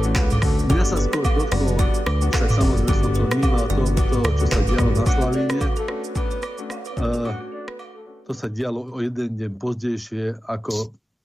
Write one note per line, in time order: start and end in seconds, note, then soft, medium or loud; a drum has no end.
0.00 0.17 A1 loud
0.00 0.18 A3 medium
0.00 0.19 C#4 medium
0.00 0.19 D4 medium
0.00 shaker medium
0.04 0.19 F#4 medium
0.15 0.39 C#2 loud
0.15 0.32 A4 medium
0.15 0.29 B4 medium
0.15 kick medium
0.15 cross-stick loud
0.15 clap medium
0.15 low woodblock medium
0.15 shaker medium
0.30 mid tom loud
0.30 high agogo medium
0.30 shaker medium
0.42 0.66 D2 medium
0.42 0.61 A3 medium
0.42 0.61 C#4 medium
0.42 0.61 D4 medium
0.42 0.61 F#4 medium
0.42 0.57 A4 medium
0.42 kick loud
0.42 cross-stick loud
0.42 open hi-hat medium
0.42 shaker medium
0.59 shaker medium
0.70 1.07 G1 loud
0.70 1.46 G3 medium
0.70 1.46 B3 medium
0.70 1.46 D4 medium
0.70 1.46 F#4 loud
0.70 0.79 A4 medium
0.70 kick loud
0.70 high agogo medium
0.70 shaker medium
0.85 shaker medium
0.96 1.07 B4 medium
0.96 shaker medium
1.13 1.20 A4 medium
1.13 cross-stick loud
1.13 shaker medium
1.24 kick medium
1.24 high agogo medium
1.24 low woodblock medium
1.24 shaker medium
1.40 shaker medium
1.51 1.89 F#1 medium
1.51 1.77 G3 medium
1.51 1.77 B3 medium
1.51 1.77 D4 medium
1.51 1.77 F#4 medium
1.51 1.61 D5 medium
1.51 cross-stick loud
1.51 open hi-hat medium
1.68 shaker medium
1.79 1.97 G3 medium
1.79 1.97 B3 medium
1.79 1.97 D4 medium
1.79 1.97 F#4 loud
1.79 1.89 D5 medium
1.79 kick loud
1.79 high agogo medium
1.79 shaker medium
1.94 shaker medium
2.06 2.30 D2 medium
2.06 2.16 B4 medium
2.06 cross-stick loud
2.06 high agogo medium
2.21 2.37 G3 medium
2.21 2.37 B3 medium
2.21 2.37 D4 medium
2.21 2.37 F#4 medium
2.21 shaker medium
2.33 2.50 A4 medium
2.33 kick loud
2.33 cross-stick loud
2.33 clap loud
2.33 low woodblock medium
2.33 shaker medium
2.49 mid tom loud
2.49 high agogo medium
2.49 shaker medium
2.60 2.84 F#1 medium
2.60 2.79 G3 medium
2.60 2.79 B3 medium
2.60 2.79 D4 medium
2.60 2.79 F#4 medium
2.60 kick loud
2.60 open hi-hat medium
2.60 shaker medium
2.77 shaker medium
2.88 3.25 G1 loud
2.88 3.64 G3 medium
2.88 3.64 B3 medium
2.88 3.64 D4 medium
2.88 3.64 F#4 loud
2.88 2.98 G4 medium
2.88 kick loud
2.88 high agogo medium
2.88 shaker medium
3.03 shaker medium
3.14 3.25 B4 medium
3.14 shaker medium
3.31 3.38 A4 medium
3.31 cross-stick loud
3.31 shaker medium
3.43 kick medium
3.43 high agogo medium
3.43 low woodblock medium
3.43 shaker medium
3.58 shaker medium
3.70 4.07 G1 medium
3.70 3.95 G3 medium
3.70 3.95 B3 medium
3.70 3.95 D4 medium
3.70 3.95 F#4 medium
3.70 3.79 D5 medium
3.70 shaker medium
3.86 shaker medium
3.97 4.15 G3 loud
3.97 4.15 B3 medium
3.97 4.15 D4 medium
3.97 4.15 F#4 loud
3.97 4.07 B4 medium
3.97 kick loud
3.97 high agogo medium
3.97 shaker medium
4.13 mid tom medium
4.13 shaker medium
4.24 4.48 D2 medium
4.24 4.34 A4 medium
4.24 cross-stick loud
4.24 high agogo medium
4.24 shaker medium
4.40 4.55 G3 medium
4.40 4.55 B3 medium
4.40 4.55 D4 medium
4.40 4.55 F#4 medium
4.40 shaker medium
4.52 4.75 F#1 loud
4.52 4.68 B4 medium
4.52 kick loud
4.52 cross-stick medium
4.52 clap loud
4.52 low woodblock medium
4.52 shaker medium
4.67 high agogo medium
4.67 shaker medium
4.78 5.02 G1 medium
4.78 4.97 G3 medium
4.78 4.97 B3 medium
4.78 4.97 D4 medium
4.78 4.97 F#4 medium
4.78 kick loud
4.78 cross-stick loud
4.78 mid tom loud
4.78 shaker medium
4.95 shaker medium
5.06 5.82 A3 medium
5.06 5.82 C#4 medium
5.06 5.83 D4 medium
5.06 5.83 F#4 loud
5.06 5.20 F#5 loud
5.06 kick loud
5.06 high agogo medium
5.06 shaker medium
5.21 5.29 F#4 medium
5.21 shaker medium
5.33 5.43 A4 medium
5.33 5.48 D5 medium
5.33 shaker medium
5.50 5.60 B4 medium
5.50 cross-stick loud
5.50 shaker medium
5.61 kick medium
5.61 high agogo medium
5.61 low woodblock medium
5.61 shaker medium
5.76 5.84 A4 medium
5.76 5.87 A4 medium
5.76 shaker medium
5.88 6.13 A3 medium
5.88 6.13 C#4 medium
5.88 6.13 D4 medium
5.88 6.14 F#4 medium
5.88 6.02 A4 medium
5.88 5.98 B4 medium
5.88 cross-stick medium
6.04 shaker medium
6.15 6.33 A3 medium
6.15 6.33 C#4 medium
6.15 6.34 D4 medium
6.15 6.34 F#4 medium
6.15 6.56 B4 loud
6.15 kick medium
6.15 high agogo medium
6.15 shaker medium
6.31 6.38 C#5 medium
6.31 shaker medium
6.42 6.52 D5 medium
6.42 cross-stick medium
6.42 high agogo medium
6.42 shaker medium
6.58 6.73 A3 medium
6.58 6.73 C#4 medium
6.58 6.73 D4 medium
6.58 6.73 F#4 medium
6.58 shaker medium
6.70 cross-stick medium
6.70 low woodblock medium
6.70 shaker medium
6.85 6.93 B4 medium
6.85 high agogo medium
6.85 shaker medium
6.97 7.15 A3 medium
6.97 7.15 C#4 medium
6.97 7.15 D4 medium
6.97 7.16 F#4 medium
6.97 kick loud
6.97 shaker medium
7.13 7.20 A4 medium
7.13 shaker medium
7.24 8.01 A3 medium
7.24 8.01 C#4 medium
7.24 8.01 D4 medium
7.24 8.01 F#4 loud
7.24 7.38 F#5 loud
7.24 high agogo medium
7.40 7.47 F#4 medium
7.52 7.61 A4 medium
7.52 7.66 D5 medium
7.68 7.78 B4 medium
7.68 cross-stick loud
7.79 high agogo medium
7.79 low woodblock medium
7.95 8.02 A4 medium
7.95 8.05 A4 medium
8.06 8.31 A3 medium
8.06 8.32 C#4 medium
8.06 8.32 D4 medium
8.06 8.32 F#4 medium
8.06 8.20 A4 medium
8.06 8.16 B4 medium
8.33 8.52 A3 medium
8.33 8.52 C#4 medium
8.33 8.52 D4 medium
8.33 8.52 F#4 loud
8.33 8.48 B4 medium
8.33 high agogo medium
8.50 8.56 C#5 medium
8.61 8.70 D5 medium
8.61 cross-stick medium
8.61 high agogo medium
8.76 8.91 A3 medium
8.76 8.91 C#4 medium
8.76 8.91 D4 medium
8.76 8.92 F#4 medium
8.76 8.87 C#5 medium
8.88 snare medium
8.88 low woodblock medium
9.04 9.11 B4 medium
9.04 mid tom medium
9.04 high agogo medium
9.15 9.33 A3 medium
9.15 9.33 C#4 medium
9.15 9.34 D4 medium
9.15 9.34 F#4 medium
9.15 9.29 D5 medium
9.24 floor tom medium
9.31 9.38 A4 medium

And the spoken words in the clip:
Mňa sa skôr dotklo, však samozrejme som to vnímal, to, to čo sa dialo na Slavíne, uh, to sa dialo o jeden deň pozdejšie, ako